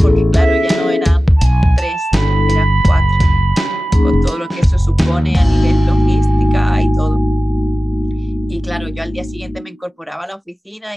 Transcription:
0.00 0.31 A1 loud
0.00 1.00 B3 medium
0.00 1.00 C#4 medium
0.00 1.01 E4 medium
0.00 0.99 G#4 medium
0.00 1.01 A4 medium
0.34 1.02 E5 loud
0.34 kick loud
0.34 snare soft
0.34 closed hi-hat medium
0.69 snare loud
0.69 closed hi-hat medium
1.05 kick medium
1.05 closed hi-hat medium
1.28 kick medium
1.37 1.45 A5 medium
1.41 1.74 B1 medium
1.41 1.80 G#5 medium
1.41 closed hi-hat medium
1.63 kick medium
1.78 2.16 A5 medium
1.78 closed hi-hat medium
2.12 2.80 G1 loud
2.12 2.57 G3 medium
2.12 2.57 B3 medium
2.12 2.57 D4 medium
2.12 2.58 E4 medium
2.12 2.58 A4 medium
2.12 4.99 B5 loud
2.12 snare loud
2.12 closed hi-hat medium
2.50 closed hi-hat medium
2.85 3.52 F#1 loud
2.85 kick loud
2.85 closed hi-hat medium
3.20 kick medium
3.20 snare soft
3.20 closed hi-hat medium
3.56 snare loud
3.56 closed hi-hat medium
3.91 4.18 F#3 medium
3.91 4.19 A#3 medium
3.91 4.19 C#4 medium
3.91 4.19 D#4 medium
3.91 4.20 G#4 medium
3.91 kick medium
3.91 closed hi-hat medium
4.13 4.26 F1 medium
4.27 closed hi-hat medium
4.50 snare soft
4.63 5.00 F#1 medium
4.63 kick medium
4.63 closed hi-hat medium
4.99 5.31 D#2 medium
4.99 snare loud
4.99 closed hi-hat medium
5.28 9.49 G#3 medium
5.28 9.52 A#3 medium
5.35 9.55 G#1 medium
5.35 9.55 B3 medium
5.35 9.59 D#4 medium
5.35 9.32 G#5 medium
5.35 kick medium
5.35 crash medium
5.42 9.62 F#4 medium

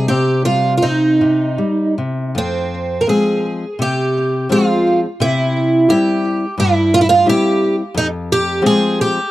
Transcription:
0.00 1.20 C3 medium
0.08 0.44 C4 medium
0.08 0.42 G4 medium
0.45 0.81 G3 soft
0.45 0.73 F4 medium
0.77 0.84 F4 medium
0.82 1.19 C4 soft
0.82 1.94 D#4 medium
1.21 1.58 C3 soft
1.58 1.96 G3 soft
1.98 2.34 C3 soft
2.35 3.05 F2 medium
2.35 3.03 C4 medium
3.01 3.07 A#4 medium
3.07 3.64 F3 soft
3.07 3.64 G#3 soft
3.07 3.65 C4 medium
3.07 3.81 G#4 medium
3.79 4.47 C3 medium
3.79 4.47 G4 medium
4.49 5.05 F3 soft
4.49 5.05 G#3 soft
4.49 5.05 C4 medium
4.49 4.99 F4 medium
5.20 5.86 C3 medium
5.20 5.91 E4 medium
5.89 6.44 G3 medium
5.89 6.44 C4 soft
5.89 6.44 E4 medium
5.89 6.54 G4 medium
6.58 7.24 G2 medium
6.58 6.94 E4 medium
6.94 6.99 F4 medium
7.01 7.06 E4 medium
7.09 7.26 F4 medium
7.26 7.80 G3 soft
7.26 7.81 C4 soft
7.26 7.81 E4 medium
7.26 7.75 G4 medium
7.94 8.61 F2 medium
7.94 8.06 D#4 loud
8.32 8.66 G4 medium
8.62 9.18 F3 soft
8.62 9.18 G#3 soft
8.62 9.18 C4 medium
8.66 9.00 G#4 medium
9.01 9.31 G4 medium

